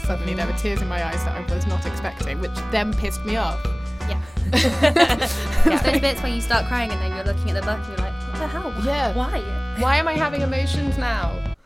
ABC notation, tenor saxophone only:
X:1
M:4/4
L:1/8
Q:"Swing 16ths" 1/4=83
K:Bm
V:1 name="Tenor saxophone"
D2 B,2 C2 B,2 | D4 z2 D2 | E2 F2 B,4- | B,4- B, C2 E |]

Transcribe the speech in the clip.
suddenly Mm-hmm. there were tears in my eyes that I was not expecting, which then pissed me off. Yeah. It's those bits where you start crying and then you're looking at the book and you're like, what the hell? Why? Yeah. Why? Why am I having emotions now?